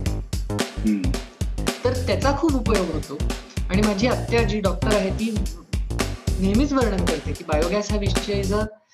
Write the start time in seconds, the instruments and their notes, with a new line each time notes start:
0.06 analog synth bass G#1, kick, closed hi-hat, tambourine
0.33 analog synth bass G#2, kick, closed hi-hat, tambourine
0.50 analog synth bass G#2, closed hi-hat
0.60 snare, clap, closed hi-hat, tambourine
0.77 analog synth bass G#1
0.87 closed hi-hat, tambourine
1.04 analog synth bass A#1, kick, closed hi-hat
1.14 snare, closed hi-hat, tambourine
1.41 analog synth bass G#1, kick, closed hi-hat
1.58 analog synth bass G#1, closed hi-hat
1.67 snare, clap, closed hi-hat, tambourine
1.85 analog synth bass G1
1.95 analog synth bass F1, open hi-hat, tambourine
2.12 analog synth bass F#1, closed hi-hat
2.22 analog synth bass G1, kick, closed hi-hat, tambourine
2.49 analog synth bass G2, kick, closed hi-hat, tambourine
2.66 analog synth bass G2, kick, closed hi-hat
2.75 snare, clap, closed hi-hat, tambourine
2.93 analog synth bass G1
3.03 closed hi-hat, tambourine
3.20 analog synth bass A#1, kick, closed hi-hat
3.30 snare, closed hi-hat, tambourine
3.57 analog synth bass C2, kick, closed hi-hat
3.74 analog synth bass C2, kick, closed hi-hat
3.83 snare, clap, closed hi-hat, tambourine
4.01 analog synth bass D2
4.11 analog synth bass A#1, open hi-hat, tambourine
4.28 analog synth bass B1, closed hi-hat
4.38 analog synth bass C2, kick, closed hi-hat, tambourine
4.65 analog synth bass C3, kick, closed hi-hat, tambourine
4.82 analog synth bass C3, kick, closed hi-hat
4.91 snare, clap, closed hi-hat, tambourine
5.10 analog synth bass C2
5.19 open hi-hat, tambourine
5.36 analog synth bass C2, kick, closed hi-hat
5.46 closed hi-hat, tambourine
5.73 analog synth bass A#1, kick, closed hi-hat
5.90 analog synth bass A#1, closed hi-hat
6.00 analog synth bass G1, snare, clap, closed hi-hat, tambourine
6.27 analog synth bass D#1, kick, open hi-hat, tambourine
6.44 analog synth bass E1, closed hi-hat
6.54 analog synth bass F1, kick, closed hi-hat, tambourine
6.81 analog synth bass F2, kick, closed hi-hat, tambourine
6.98 analog synth bass F2, kick, closed hi-hat
7.08 snare, clap, closed hi-hat, tambourine
7.26 analog synth bass F1
7.35 closed hi-hat, tambourine
7.52 analog synth bass G#1, kick, closed hi-hat
7.62 snare, closed hi-hat, tambourine
7.89 analog synth bass A#1, kick, closed hi-hat
8.06 analog synth bass A#1, kick, closed hi-hat
8.16 snare, clap, closed hi-hat, tambourine
8.34 analog synth bass C2
8.43 analog synth bass F#1, open hi-hat, tambourine
8.61 analog synth bass G1, closed hi-hat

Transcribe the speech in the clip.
नाही. तर त्याचा खूप उपयोग होतो. आणि माझी आत्या जी डॉक्टर आहे ती नेहमीच वर्णन करते की बायोगॅस हा विषय is a